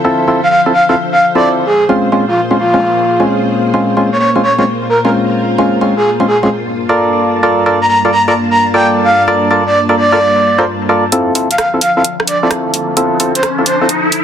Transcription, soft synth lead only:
0.43 0.48 F5 medium
0.51 0.61 F5 medium
0.74 0.84 F5 medium
0.89 0.94 F5 medium
1.12 1.25 F5 medium
1.35 1.48 D5 medium
1.66 1.84 G#4 medium
2.28 2.41 F4 medium
2.58 3.25 F4 medium
4.12 4.17 C#5 medium
4.20 4.30 C#5 medium
4.43 4.53 C#5 medium
4.59 4.63 C#5 medium
4.89 4.99 A#4 medium
5.05 5.10 A#4 medium
5.97 6.10 G#4 medium
6.27 6.37 G#4 medium
6.43 6.48 G#4 medium
7.81 7.86 A#5 medium
7.89 7.99 A#5 medium
8.12 8.22 A#5 medium
8.28 8.33 A#5 medium
8.51 8.64 A#5 medium
8.74 8.87 G5 medium
9.05 9.23 F5 medium
9.66 9.79 D5 medium
9.97 10.63 D5 loud
11.51 11.56 F5 medium
11.58 11.68 F5 medium
11.81 11.91 F5 medium
11.97 12.02 F5 medium
12.27 12.37 D5 medium
12.43 12.48 D5 medium
13.35 13.48 C5 medium
13.66 13.76 C5 medium
13.81 13.86 C5 medium

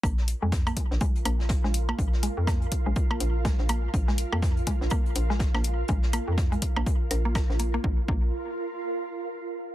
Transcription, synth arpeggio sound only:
0.04 0.12 A#3 medium
0.42 0.45 G#3 medium
0.67 0.73 A#3 loud
1.01 1.04 G#3 medium
1.25 1.34 A#3 loud
1.64 1.67 G#3 loud
1.89 1.95 A#3 loud
2.23 2.26 G#3 medium
2.47 2.56 A#3 loud
2.86 2.89 G#3 loud
3.11 3.16 A#3 medium
3.45 3.48 G#3 loud
3.69 3.78 A#3 loud
4.08 4.11 G#3 loud
4.33 4.38 A#3 loud
4.67 4.70 G#3 loud
4.91 5.00 A#3 loud
5.30 5.32 G#3 loud
5.54 5.60 A#3 loud
5.89 5.92 G#3 loud
6.13 6.22 A#3 medium
6.52 6.54 G#3 loud
6.76 6.82 A#3 loud
7.11 7.14 A#4 medium
7.25 7.29 A#3 medium
7.35 7.44 A#4 medium
7.60 7.63 A#3 medium
7.74 7.76 A#3 loud
7.84 7.99 A#3 medium
8.08 8.31 A#3 medium

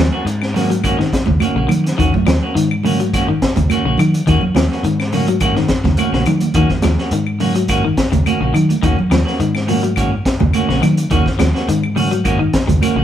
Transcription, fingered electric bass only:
0.25 1.03 G#2 medium
1.28 1.38 D#2 loud
1.55 1.65 A#1 medium
1.68 1.91 D#3 medium
1.99 2.10 D#2 loud
2.14 muted fingered electric bass stroke soft
2.27 2.38 D#2 medium
2.55 3.33 G#2 medium
3.57 3.67 D#2 medium
3.85 3.95 A#1 medium
3.98 4.20 D#3 medium
4.27 4.38 D#2 loud
4.42 muted fingered electric bass stroke soft
4.55 4.67 D#2 medium
4.83 5.61 G#2 medium
5.85 5.95 D#2 loud
6.12 6.23 A#1 medium
6.26 6.48 D#3 medium
6.54 6.66 D#2 loud
6.83 6.95 D#2 medium
7.11 7.89 G#2 medium
8.12 8.23 D#2 medium
8.40 8.51 A#1 medium
8.53 8.76 D#3 medium
8.83 8.95 D#2 medium
9.11 9.22 D#2 medium
9.40 10.17 G#2 medium
10.40 10.50 D#2 loud
10.69 10.79 A#1 medium
10.82 11.04 D#3 medium
11.10 11.22 D#2 loud
11.26 muted fingered electric bass stroke soft
11.39 11.51 D#2 medium
11.68 12.46 G#2 medium
12.69 12.79 D#2 medium
12.96 13.03 A#1 medium

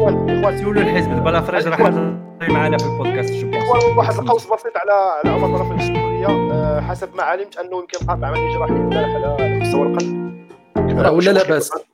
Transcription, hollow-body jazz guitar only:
0.00 0.30 A4 loud
0.28 0.43 F4 medium
0.43 0.78 G4 medium
0.77 2.11 A4 medium
2.50 3.06 A#4 loud
3.05 3.54 G4 medium
3.53 3.74 A4 medium
3.75 4.87 A#4 medium
5.26 5.82 A4 medium
5.80 5.94 F4 medium
5.95 6.29 A4 medium
6.29 7.28 A#4 medium
8.35 8.91 A#4 loud
8.91 9.39 A4 medium
9.38 9.60 G4 medium
9.61 10.26 F4 medium

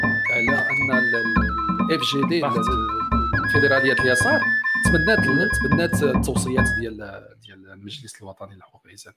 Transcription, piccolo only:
0.00 0.27 A6 loud
0.25 0.49 C#7 loud
0.48 0.71 A6 loud
0.70 0.91 C#7 loud
0.92 1.16 A6 loud
1.14 1.38 G#6 medium
1.37 1.43 E6 medium
1.41 1.50 G#6 medium
1.49 1.75 E6 medium
1.75 1.82 E6 medium
1.81 2.24 D#6 medium
2.47 2.56 C#6 medium
2.57 2.91 D#6 medium
2.89 3.10 E6 medium
3.11 3.31 E6 medium
3.33 3.40 G#6 loud
3.38 3.45 E6 medium
3.44 3.78 G#6 loud
3.77 3.99 A6 loud
3.98 4.45 G#6 loud
4.43 4.64 A6 loud
4.64 4.88 A6 loud
4.87 6.16 G#6 loud
6.58 6.78 G#6 medium

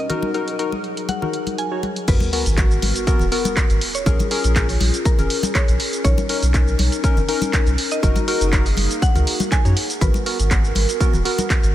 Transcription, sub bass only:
2.08 2.18 G#1 loud
2.46 2.78 G#1 medium
2.82 2.92 G#1 loud
3.20 3.29 D#1 medium
3.70 3.79 G#1 loud
4.06 4.16 A#1 loud
4.44 4.76 A#1 medium
4.81 4.91 A#1 loud
5.19 5.28 F1 medium
5.68 5.77 A#1 loud
6.05 6.15 B1 loud
6.43 6.75 B1 medium
6.79 6.89 B1 loud
7.17 7.26 F#1 loud
7.67 7.75 B1 loud
8.03 8.13 F#1 loud
8.41 8.73 F#1 medium
8.77 8.88 F#1 loud
9.15 9.24 C#2 medium
9.65 9.74 F#2 medium
10.01 10.11 G#1 loud
10.40 10.72 G#1 medium
10.76 10.86 G#1 loud
11.14 11.23 D#1 medium
11.63 11.72 G#1 loud

